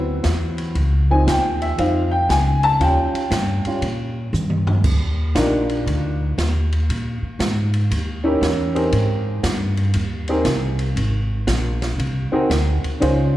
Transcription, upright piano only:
Already playing: F#3 B3 C4 E4
1.10 F3 C4 D#4 G#5
1.30 G5
1.62 E5
1.78 F3 C4 D#4 F5
2.11 G5
2.30 G#5
2.64 A5
2.80 G3 C#4 F4 G5
3.66 G3 C#4 F4
5.35 D4 D#4 F4 G4 A#4
8.24 C#4 D#4 E4 G4 A#4
8.75 C4 D#4 G4 G#4 A#4
10.29 C4 D#4 G4 G#4 A#4
12.32 C4 D#4 F#4 G#4 A#4
13.00 C#4 D#4 F4 G#4 C5

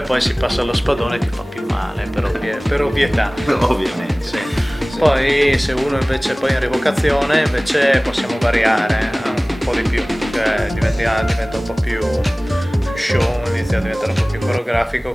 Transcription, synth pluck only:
0.13 A#3 F4 G4
0.49 A#3 F4 G4
0.85 A#3 F4 G4
0.97 A3 D#4 F4
1.57 A3 D#4 F4
2.05 A3 D#4 F4
2.41 A3 D#4 G4
2.77 A3 D#4 F4
3.13 A#3 D4 A4
3.49 A#3 D4 A#4
3.97 A#3 D4 A4
4.33 A#3 D4 A4
4.69 A#3 D4 F4
5.05 C#4 F#4 G#4
5.41 C#4 F#4 G#4
5.89 C#4 F#4 A#4
6.25 C#4 F#4 G#4
6.62 C#4 F#4 G#4
6.73 A#3 F4 G4
7.33 A#3 F4 G4
7.81 A#3 F4 G4
8.17 A#3 F4 A4
8.53 A#3 F4 G4
8.65 A3 D#4 F4
9.25 A3 D#4 F4
9.73 A3 D#4 F4
10.09 A3 D#4 F4
10.45 A3 D#4 G4
10.81 A#3 D4 F4 A4
11.17 A#3 D4 F4 A4
11.53 A#3 D4 F4 A4
11.89 A#3 D4 F4 A4
12.38 A#3 D4 F4 A4
12.74 G#3 C#4 F#4 G#4
13.09 G#3 C#4 F#4 G#4
13.46 G#3 C#4 F#4 A#4
13.81 G#3 C#4 F#4 G#4
14.29 G#3 C#4 F#4 G#4
14.41 A#3 D4 F4 G4

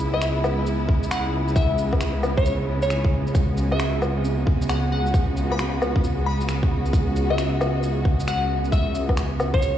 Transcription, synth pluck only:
0.14 E5
1.11 F#5
1.56 E5
2.38 C#5
2.83 C#5
3.72 E5
4.69 F#5
4.92 F#5
5.52 B5
6.26 B5
7.30 E5
8.28 F#5
8.72 E5
9.54 C#5

